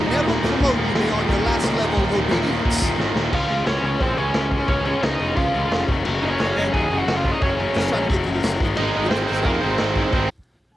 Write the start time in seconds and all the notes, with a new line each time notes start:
Already playing: D#2 A#2 D#3 G3 A#3 D#4 D#5
0.09 D#1 D#2 A#2 D#3
0.26 D#1 D#2 A#2 D#3, snare
0.43 D#1 D#2 A#2 D#3 G3 A#3 D#4, snare
0.60 D#1 D#2 A#2 D#3, kick, open hi-hat
0.77 D#1 D#2 A#2 D#3
0.94 D#1 D#2 A#2 D#3, snare, open hi-hat
1.11 D#1 D#2 A#2 D#3
1.28 D#1 D#2 A#2 D#3, kick, open hi-hat
1.46 D#2 A#2 D#3, kick
1.63 C#2 D#2 A#2 D#3, snare, open hi-hat
1.80 D#1 D#2 A#2 D#3
1.95 D#1 D#2 A#2 D#3, kick, open hi-hat
2.12 D#1 D#2 A#2 D#3
2.29 D#1 D#2 A#2 D#3, snare, open hi-hat
2.47 D#1 D#2 A#2 D#3
2.63 D#1 D#2 A#2 D#3, kick, open hi-hat
2.81 D#1 D#2 A#2 D#3, kick
2.97 G#1 D#2 A#2 D#3, snare
3.14 D#1 D#2 A#2 D#3, snare
3.31 C#2 C#3 G#3 C#4, kick, crash
3.35 F4 F5
3.48 C#2 C#3 G#3 C#4, open hi-hat
3.64 C#2 C#3 G#3 C#4 C#5, snare, open hi-hat
3.82 C#2 C#3 G#3 C#4 C#5, open hi-hat
3.87 C#4
3.99 A#1 C#3 G#3 C4 C#4 C5, kick, open hi-hat
4.17 C#2 C#3 G#3 C#4 C#5, open hi-hat
4.34 C#2 C#3 G#3 C#4, snare, open hi-hat
4.51 C#3 G#3 C#4, kick, open hi-hat
4.68 C#2 C#3 G#3 C#4 C#5, kick, open hi-hat
4.85 C#3 G#3 C#4 C#5, open hi-hat
5.01 C#2 C#3 G#3 C#4 D#4 D#5, snare, open hi-hat
5.20 F1 C#3 G#3 C#4, open hi-hat
5.36 C#2 C#3 G#3 C#4 F4 F5, kick, open hi-hat
5.54 C#2 C#3 G#3 C#4, open hi-hat
5.70 F1 C#3 G#3 C#4, snare, open hi-hat
5.88 F#1 F#2 C#3 F#3, kick, open hi-hat
6.04 F#1 F#2 C#3 F#3, crash
6.22 F#1 F#2 C#3 F#3 D#4 D#5, open hi-hat
6.30 C#4 C#5
6.39 F#1 F#2 C#3 F#3 C#4 C#5, snare, open hi-hat
6.55 F#1 F#2 C#3 F#3, open hi-hat
6.73 D#2 F#2 C#3 F#3 G#4 G#5, kick, open hi-hat
6.90 F#1 F#2 C#3 F#3, open hi-hat
6.98 F#4 F#5
7.07 F#1 F#2 C#3 F#3, snare, open hi-hat
7.16 F4 F5
7.24 F#2 C#3 F#3, kick, open hi-hat
7.32 D#4 D#5
7.42 F#1 F#2 C#3 F#3 C#4 C#5, kick, open hi-hat
7.58 F#2 C#3 F#3, open hi-hat
7.75 F#1 F#2 C#3 F#3, snare, open hi-hat
7.93 A#1 F#2 C#3 F#3, open hi-hat
8.09 F#1 F#2 C#3 F#3, kick, open hi-hat
8.26 F#1 F#2 C#3 F#3, open hi-hat
8.43 F#1 F#2 C#3 F#3, snare, open hi-hat
8.60 G#1 G#2 D#3 G#3, kick, open hi-hat
8.77 G#1 G#2 D#3 G#3 D#4 D#5, crash
8.94 G#1 G#2 D#3 G#3, open hi-hat
9.10 D#3 G#3 C4 C5, snare, open hi-hat
9.14 G#1 G#2
9.27 G#1 G#2 D#3 C4 C5, open hi-hat
9.31 G#3
9.44 F2 G#2 D#3 G#3 A#3 A#4, kick, open hi-hat
9.61 G#1 G#2 D#3 G#3 C4 C5, open hi-hat
9.78 G#1 G#2 D#3 G#3, snare, open hi-hat
9.95 G#2 D#3 G#3, kick, open hi-hat
10.13 G#1 G#2 D#3 G#3 C4 C5, kick, open hi-hat